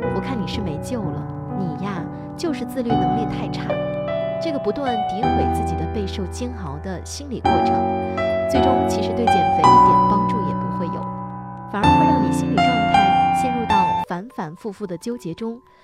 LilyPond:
<<
  \new Staff \with { instrumentName = "Grand piano" } { \time 6/8 \key b \minor \tempo 4. = 53 b'4. r4. | fis''4 d''8 e''4 fis''8 | g''2. | g''4 e''8 fis''4 g''8 |
b''2. | \key d \minor a''4 f''8 g''4 a''8 | }
  \new Staff \with { instrumentName = "Grand piano" } { \clef bass \time 6/8 \key b \minor b,,8 fis,8 d8 b8 d'8 b8 | <b,, d b d'>2. | <e, g b e'>2. | <fis, fis ais e'>4. <fis, fis ais e'>4. |
<b,, fis b d'>2. | \key d \minor <f, d d'>2. | }
>>